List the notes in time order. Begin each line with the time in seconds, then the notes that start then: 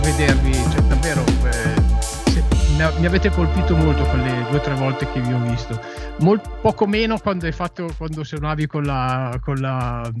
Already playing: D2 E4 A4 C#5 G5
0.04 open hi-hat, ride
0.28 kick, snare, ride
0.53 open hi-hat, ride
0.66 low conga
0.78 kick, ride
0.91 snare
1.03 open hi-hat, ride
1.16 low conga
1.28 kick, snare, ride
1.52 open hi-hat, ride
1.65 low conga
1.77 kick, ride
2.02 open hi-hat, ride
2.27 kick, snare, open hi-hat, ride
2.52 D2 D4 F4 A4 F5, kick, crash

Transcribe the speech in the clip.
vedervi, cioè, davvero, eh, se, mi, mi, avete colpito molto quelle due o tre volte che vi ho visto. Mol, poco meno quando hai fatto, quando suonavi con la, con la,